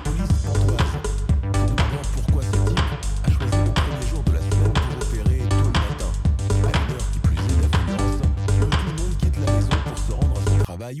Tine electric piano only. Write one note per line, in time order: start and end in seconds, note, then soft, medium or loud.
1.54 1.64 D4 medium
1.54 1.64 G4 medium
1.54 1.64 D5 loud
3.52 3.62 D4 medium
3.52 3.62 G4 medium
3.52 3.62 D5 loud
5.51 5.61 D4 medium
5.51 5.61 G4 medium
5.51 5.61 D5 loud
7.99 8.14 D4 medium
7.99 8.14 G4 medium
7.99 8.14 D5 medium
9.47 9.57 D4 medium
9.47 9.57 G4 medium
9.47 9.57 D5 loud